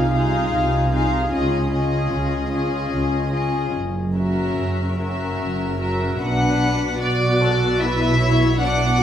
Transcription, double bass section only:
Already playing: C2
0.52 C2
1.32 C#2
2.12 C#2
2.91 C#2
3.74 F#1
4.57 F#1
5.39 F#1
6.21 B1

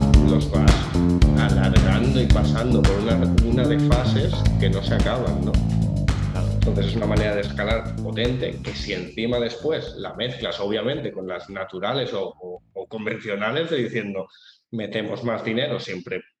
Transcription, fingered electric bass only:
0.00 C#2
0.14 D2
0.54 D2
0.95 F2
1.22 D2
1.49 C2
1.76 C2
2.02 C#2
2.30 D2
2.71 D2
3.11 F2
3.51 D2
3.65 D3
4.06 A2
4.18 G1
4.32 G#1
4.46 A1
4.87 A1
5.27 C#2
5.55 A1
5.82 G1
6.08 G1
6.35 G#1
6.62 A1
7.04 A1
7.43 C#2
7.85 A1
7.98 A2
8.40 E2
8.52 C2
8.66 C#2
8.80 D2
9.21 D2
9.60 F2
9.88 D2
10.14 C2
10.41 C2
10.67 C#2
10.95 D2
11.36 D2
11.76 F2
12.17 C2
12.30 D2
12.43 A1
12.56 A1
12.83 C2
12.98 C#2

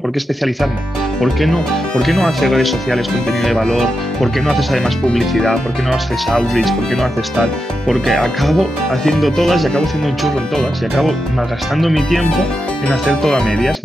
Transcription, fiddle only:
1.31 B4
1.48 C5
1.66 D5
1.85 D#5
2.02 E5
2.38 D5
2.56 B4
2.73 C5
2.92 B4
3.08 C5
3.27 D5
3.45 B4
3.63 A4
3.81 G4
3.99 F4
4.15 G4
4.33 A4
4.50 B4
4.68 C5
4.86 A4
5.04 G4
5.22 F4
5.40 G4
5.56 A4
5.75 F4
6.11 A#5
6.27 B5
6.46 A5
6.64 G5
6.83 E5
7.00 D5
7.18 C5
7.35 B4
7.53 A4
7.70 B4
7.89 C5
8.04 E5
8.23 C5
8.41 B4
8.59 C5
8.77 D5
8.96 D#5
9.13 D5
9.32 C5
9.48 B4
9.67 A4
9.84 B4
10.03 D4
10.19 G4
10.37 B4
10.54 C5
11.97 B5
12.16 A5
12.31 G5
12.50 F5
12.68 G5
12.87 B5
13.04 D6
13.22 C6
13.40 B5
13.58 G5

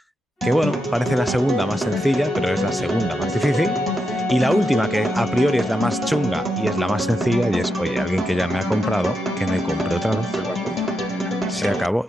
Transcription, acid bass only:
0.41 F#3
0.63 G3
0.84 F#4
1.06 F#3
1.27 G3
1.49 F#4
1.71 F#3
1.92 G3
2.14 F#4
2.35 F#3
2.57 G3
2.78 F#4
3.00 F#3
3.22 G3
3.43 F#4
3.65 F#3
3.86 G3
4.08 F#4
4.30 F#3
4.51 G3
4.73 F#4
4.94 F#3
5.16 G3
5.37 F#4
5.59 F#3
5.81 G3
6.02 F#4
6.24 F#3
6.45 G3
6.67 F#3
6.78 F#4
6.89 A3
7.10 F#3
7.21 F#3
7.32 G3
7.53 A3
7.75 G4
7.96 G3
8.18 A3
8.40 G4
8.61 G3
8.83 A3
9.04 G4
9.26 G3
9.48 A3
9.69 G4
9.91 G3
10.12 A3
10.34 G4
10.55 G3
10.77 A3
10.99 G4
11.20 G3
11.42 A3
11.63 G4

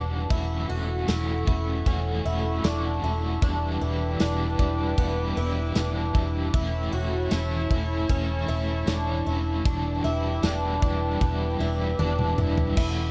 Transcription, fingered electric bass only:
Already playing: E1
0.30 E1
0.70 E1
1.09 E1
1.47 E1
1.86 E1
2.25 E1
2.64 E1
3.03 E1
3.42 E1
3.81 E1
4.21 E1
4.59 E1
4.98 E1
5.37 E1
5.76 E1
6.15 E1
6.54 E1
6.93 E1
7.32 E1
7.71 E1
8.09 E1
8.49 E1
8.88 E1
9.27 E1
9.65 E1
10.05 E1
10.43 E1
10.82 E1
11.21 E1
11.60 E1
11.99 E1
12.38 E1
12.77 E1

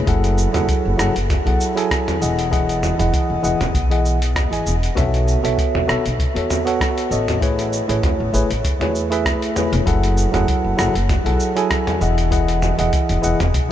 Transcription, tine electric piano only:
0.06 F#3 E4 G#4 A4 F#5
0.53 F#3 E4 G#4 A4 F#5
0.97 F#3 E4 G#4 A4 F#5
1.45 F#3 E4 G#4 A4 F#5
1.75 F#3 E4 G#4 A4 G#5
2.20 E3 E4 G#4 D#5 F#5
2.51 E3 E4 G#4 D#5 F#5
2.98 E3 E4 G#4 D#5 F#5
3.42 E3 E4 G#4 D#5 F#5
3.90 E3 E4 G#4 D#5 F#5
4.51 E3 E4 G#4 D#5 G#5
4.95 B3 F#4 A4 C#5 E5
5.43 B3 F#4 A4 C#5 E5
5.87 B3 F#4 A4 C#5 E5
6.34 B3 F#4 A4 C#5 E5
6.65 B3 F#4 A4 C#5 F#5
7.10 B3 F#4 A4 C#5 D#5
7.40 A3 E4 G#4 B4 C#5
7.88 A3 E4 G#4 B4 C#5
8.33 A3 E4 G#4 B4 C#5
8.80 A3 E4 G#4 B4 C#5
9.10 A3 E4 G#4 B4 E5
9.54 A3 E4 G#4 B4 C#5
9.85 F#3 E4 G#4 A4 F#5
10.32 F#3 E4 G#4 A4 F#5
10.77 F#3 E4 G#4 A4 F#5
11.24 F#3 E4 G#4 A4 F#5
11.55 F#3 E4 G#4 A4 G#5
12.00 E3 E4 G#4 D#5 F#5
12.30 E3 E4 G#4 D#5 F#5
12.77 E3 E4 G#4 D#5 F#5
13.21 E3 E4 G#4 D#5 F#5

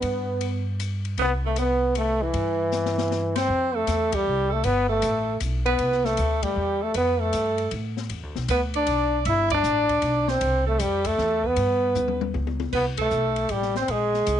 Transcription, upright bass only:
0.03 G2
1.18 C2
2.34 G2
3.48 F2
3.87 E2
4.27 C2
4.64 G1
5.03 A1
5.41 B1
5.79 C2
6.18 D2
6.56 E2
6.95 F2
7.33 G2
7.72 A2
8.10 E2
8.23 D2
8.35 B1
8.48 D2
8.87 B1
9.25 G1
9.63 A1
10.03 B1
10.41 C2
10.80 F2
11.18 E2
11.57 G2
11.95 D#2
12.35 C#2
12.73 C2
13.11 B1
13.50 A1
13.88 A#1
14.27 C2

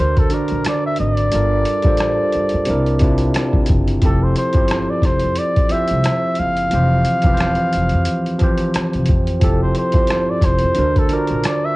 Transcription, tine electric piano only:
Already playing: D3 D4
0.00 F#4 A#4 C5
0.29 D3 D4 F#4 A#4
0.34 D5
1.30 G3 D4 F4 A4
1.35 A#4
1.83 G3 D4 F4 A4
1.88 C5
2.65 C3 C4 D4 E4
2.70 A#4
2.99 C3 C4 D4 E4
3.04 F4
3.11 G4
4.01 F3 C4 E4 G4
4.06 A4
4.53 F3 C4 E4 G4
4.58 C5
5.69 F3 C4 E4 G4
5.74 C5
6.70 E3 F3 C4 G4
6.75 C5
7.23 E3 F3 C4 G4
7.28 B4
7.34 C5
8.39 E3 F3 C4 G4
8.44 C5
9.40 F3 C4 E4 G4
9.45 A4
9.92 F3 C4 E4 G4
9.97 C5
10.75 D3 D4 F#4 A#4
10.80 C5
11.08 D3 D4 F4 A#4
11.13 F#4 D5

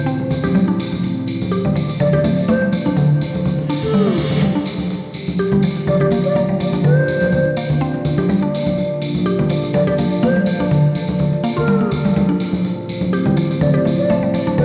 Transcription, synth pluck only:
0.06 C4
0.44 G4
0.55 G3
0.68 D4
1.52 G4
1.65 G3
1.76 F3
2.00 D3
2.13 G4
2.24 A3
2.49 A3
2.62 G3
2.73 F3
2.86 D4
2.97 D3
3.70 D4
3.94 G3
4.07 A3
4.31 D3
4.42 G3
4.55 D4
5.39 G4
5.52 G3
5.63 F3
5.87 D3
6.01 G4
6.12 A#3
6.36 A#3
6.49 G3
6.60 F3
6.73 D4
6.84 D3
7.57 A#3
7.81 C4
8.18 G4
8.29 G3
8.42 D4
9.26 G4
9.39 G3
9.50 F3
9.74 D3
9.87 G4
9.99 A#3
10.23 A#3
10.36 G3
10.47 F3
10.60 D4
10.71 D3
11.44 A#3
11.57 F4
11.68 G3
11.81 A#3
12.05 G3
12.16 G3
12.29 D4
13.13 G4
13.26 G3
13.37 F3
13.61 D3
13.74 G4
13.85 A3
14.10 A3
14.23 G3
14.34 F3
14.47 D4
14.58 D3

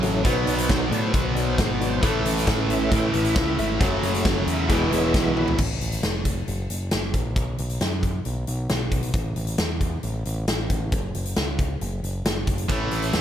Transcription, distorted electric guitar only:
Already playing: F#2 C#3 F#3
0.24 B2 F#3 B3
2.01 A2 E3 A3
3.79 F#2 C#3 F#3
4.68 E2 B2 E3
12.68 A2 E3 A3

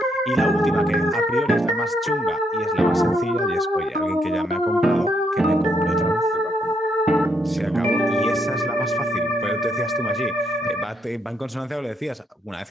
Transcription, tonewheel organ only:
0.01 C5
0.39 G#4
0.94 G#4
1.14 A#4
1.49 G#4
1.69 A#4
2.06 A4
2.81 F4
3.38 G4
3.95 D#4
4.51 F4
5.07 G4
5.44 D#4
5.65 A4
7.84 D5

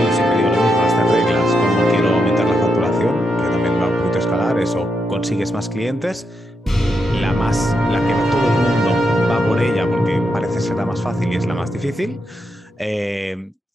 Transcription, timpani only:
Already playing: A#2
2.84 A#2
6.67 A#2
6.74 A#2
6.81 A#2
6.88 A#2
6.95 A#2
7.02 A#2
7.09 A#2
7.16 A#2
7.23 A#2
7.30 A#2
7.37 A#2
7.43 A#2
7.51 A#2
7.57 A#2
7.64 A#2
7.71 A#2
7.77 A#2
7.84 A#2
7.91 A#2
7.98 A#2
8.05 A#2
8.12 A#2
8.19 A#2
8.25 A#2
8.32 A#2
8.39 A#2
8.46 A#2
8.53 A#2
8.60 A#2
8.66 A#2
8.74 A#2
8.81 A#2
8.88 A#2
8.95 A#2
9.02 A#2
9.09 A#2
9.16 A#2
9.23 A#2
9.30 A#2
9.38 A#2
9.45 A#2
9.52 A#2
9.59 A#2
9.65 A#2
9.72 A#2
9.79 A#2
9.86 A#2
9.93 A#2
9.99 A#2
10.06 A#2
10.13 A#2
10.20 A#2
10.27 A#2
10.33 A#2
10.40 A#2
10.47 A#2
10.55 A#2
10.62 A#2
10.69 A#2
10.75 A#2
10.82 A#2
10.89 A#2
10.97 A#2
11.03 A#2
11.10 A#2
11.17 A#2
11.24 A#2
11.30 A#2
11.37 A#2
11.44 A#2
11.51 A#2
11.58 A#2

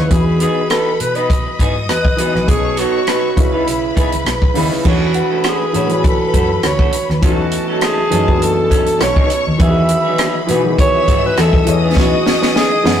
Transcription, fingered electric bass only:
0.11 E2
1.01 B2
1.60 G#2
1.90 E2
2.35 A#1
2.49 B1
3.38 C#2
3.68 B1
3.97 muted fingered electric bass stroke
4.13 C#2
4.27 B1
4.57 D#2
4.86 E2
5.75 A2
6.34 F#2
6.64 D2
7.09 D#2
7.23 E2
8.12 F#2
9.01 B1
9.17 C#2
9.47 D#2
9.60 E2
10.50 B2
11.08 G#2
11.38 E2
11.67 E2
12.86 F#2

